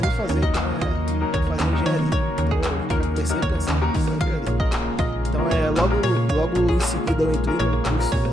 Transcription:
<<
  \new Staff \with { instrumentName = "Synth pluck" } { \time 4/4 \key bes \minor \tempo 4 = 115 f''8 r16 ees''16 r8 ees''8 r8 des''8 r8 des''16 r16 | des''8 r16 aes'16 r8 bes'8. r16 des''16 r4 r16 | f''8 r16 ees''16 r8 ees''8 r8 des''8 r8 des''16 r16 | des''8 r16 aes'16 r8 bes'8. r16 des''16 r8. des''16 r16 | }
  \new Staff \with { instrumentName = "Grand piano" } { \time 4/4 \key bes \minor <bes des' ees' ges' bes'>8 r16 <bes des' ees' ges' bes'>8 r16 <bes des' ees' ges' bes'>8 r16 <bes des' ees' ges' bes'>8. r16 <bes des' ees' ges' bes'>8 r16 | <bes des' ees' ges' bes'>8 r16 <bes des' ees' ges' aes'>8 r16 <bes des' ees' ges' bes'>8 r16 <bes des' ees' ges' bes'>8. r16 <bes des' ees' ges' bes'>8 r16 | <bes des' f' aes' bes'>8 r16 <bes des' f' aes' bes'>8 r16 <bes des' f' aes' bes'>8 r16 <bes des' f' aes' bes'>8. r16 <bes des' f' aes' bes'>8 r16 | <bes des' f' aes' bes'>8 r16 <bes des' f' aes' des''>8 r16 <bes des' f' aes' bes'>8 r16 <bes des' f' aes' bes'>8. r16 <bes des' f' aes' bes'>8 r16 | }
  \new Staff \with { instrumentName = "Clean electric guitar" } { \time 4/4 \key bes \minor ees'16 r16 des'16 r8. f'16 r8. bes16 bes16 des'16 r8 bes16 | ees'16 r16 des'16 r8. f'16 r8. bes16 bes16 des'16 r8 bes16 | f'16 r16 des'16 r8. f'16 r8. bes16 bes16 des'16 r8 bes16 | f'16 r16 des'16 r8. f'16 r8. bes16 bes16 des'16 r8 bes16 | }
  \new Staff \with { instrumentName = "Analog synth pad" } { \time 4/4 \key bes \minor << { <ges ees'>1~ | <ges ees'>1 | <aes f'>1~ | <aes f'>1 | } \\ { <des bes>1~ | <des bes>1~ | <des bes>1~ | <des bes>1 | } >> }
  \new Staff \with { instrumentName = "FM bass" } { \clef bass \time 4/4 \key bes \minor bes,8 ees,4 ees,4 ees,8 ees,8 ees8~ | ees8 ees,4 ees,4 ees,8 ees,8 ees8~ | ees8 bes,,4 bes,,4 bes,,8 bes,,8 bes,8~ | bes,8 bes,,4 bes,,4 bes,,8 bes,,8 bes,8 | }
  \new DrumStaff \with { instrumentName = "Drums" } \drummode { \time 4/4 <hh bd>8 hh16 bd16 <hc hh sn>8 <hh bd>8 hh8 <hh bd>8 <hc hh sn>8 hho8 | <hh bd>8 hh16 bd16 <hc hh sn>8 <hh bd>16 hh16 hh16 hh16 <hh bd>8 <hc hh sn>8 <hho bd>8 | <hh bd>8 hh16 bd16 <hc hh sn>8 <hh bd>8 hh8 <hh bd>8 <hc hh sn>8 hho8 | <hh bd>8 hh16 bd16 <hc hh sn>8 <hh bd>8 hh8 hh8 <hc hh sn>8 <hho bd>8 | }
>>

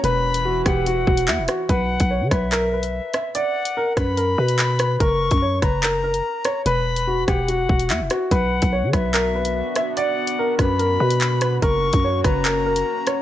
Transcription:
<<
  \new Staff \with { instrumentName = "Flute" } { \time 4/4 \key b \minor \tempo 4 = 145 b''4. fis''2~ fis''8 | fis''4. e''2~ e''8 | fis''4. b''2~ b''8 | cis'''4. ais''2~ ais''8 |
b''4. fis''2~ fis''8 | fis''4. e''2~ e''8 | fis''4. b''2~ b''8 | cis'''4. ais''2~ ais''8 | }
  \new Staff \with { instrumentName = "Grand piano" } { \time 4/4 \key b \minor b'4 fis'8 g'8 fis'8 fis'8 e'8 fis'8 | b'4 cis''8 b'8 ais'8 b'4 e''8 | d''4 ais'8 b'8 ais'8 b'4 b'8 | ais'4 cis''8 b'8 ais'8 ais'4 cis''8 |
b'4 fis'8 g'8 fis'8 fis'8 e'8 fis'8 | b'4 cis''8 b'8 ais'8 b'4 e''8 | d''4 ais'8 b'8 ais'8 b'4 b'8 | ais'4 cis''8 b'8 ais'8 ais'4 cis''8 | }
  \new Staff \with { instrumentName = "Ambient pad" } { \time 4/4 \key b \minor <e e' fis' b'>1 | r1 | r1 | r1 |
r1 | <b d' fis'>1~ | <b d' fis'>1 | <ais cis' fis'>1 | }
  \new Staff \with { instrumentName = "808-style bass" } { \clef bass \time 4/4 \key b \minor e,,4. e,,4 e,,8 e,16 e,,16 r8 | b,,8. b,,8 d16 b,,4.~ b,,16 r8. | r4. fis,4 b,4. | fis,,8. fis,8. fis,,4. r4 |
e,,4. e,,4 e,,8 e,16 e,,16 r8 | b,,8. b,,8 d16 b,,4.~ b,,16 r8. | r4. fis,4 b,4. | fis,,8. fis,8. fis,,4. r4 | }
  \new DrumStaff \with { instrumentName = "Drums" } \drummode { \time 4/4 hh8. hh16 r8 <hh bd ss>8 hh8 bd16 hh16 <hc hh>8 <hh ss>8 | <hh bd>8. <hh bd>16 r8 <hh bd ss>8 <hc hh>8. hh16 r8 <hh ss>8 | hh8. hh16 r8 <hh bd ss>8 hh8. hh16 <hc hh>8 <hh ss>8 | <hh bd>8. <hh bd>16 r8 <hh bd ss>8 <hc hh>8. hh16 r8 <hh ss>8 |
hh8. hh16 r8 <hh bd ss>8 hh8 bd16 hh16 <hc hh>8 <hh ss>8 | <hh bd>8. <hh bd>16 r8 <hh bd ss>8 <hc hh>8. hh16 r8 <hh ss>8 | hh8. hh16 r8 <hh bd ss>8 hh8. hh16 <hc hh>8 <hh ss>8 | <hh bd>8. <hh bd>16 r8 <hh bd ss>8 <hc hh>8. hh16 r8 <hh ss>8 | }
>>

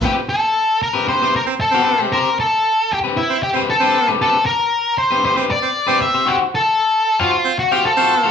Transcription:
<<
  \new Staff \with { instrumentName = "Lead electric guitar" } { \time 4/4 \key a \minor \tempo 4 = 115 g'8 a'4 bes'8 c''8 bes'8 a'8. r16 | bes'8 a'4 g'8 e'8 g'8 a'8. r16 | a'8 bes'4 c''8 c''8 d''4 e''8 | g'8 a'4~ a'16 f'8. fis'16 g'16 a'4 | }
  \new Staff \with { instrumentName = "Clean electric guitar" } { \time 4/4 \key a \minor <c' g' b'>16 r4. <c' g' b'>16 <c' g' b'>16 <c' g' b'>16 r8. <c' g' b'>8 <c' g' c''>16 | <c' g' c''>16 r4. <c' g' b'>16 r8. <c' g' b'>16 r16 <c' g' b'>16 r16 <c' g' b'>16 | <c' g' b'>16 r4. <c' g' b'>16 <c' g' b'>16 <c' g' b'>16 r8. <c' g' b'>16 r16 <c' g' c''>16 | <fis' c'' fis''>16 r4. <fis' c'' f''>16 r8. <fis' c'' f''>16 r16 <fis' c'' f''>16 r16 <fis' c'' f''>16 | }
  \new Staff \with { instrumentName = "Baritone saxophone" } { \time 4/4 \key a \minor r2 r16 c'16 r16 c'16 r16 c'8. | r2 r16 c'16 r16 c'16 r16 c'8. | r2 r16 c'16 r16 c'16 r16 c'8. | r2 r16 c'16 r16 c'16 r16 c'8. | }
>>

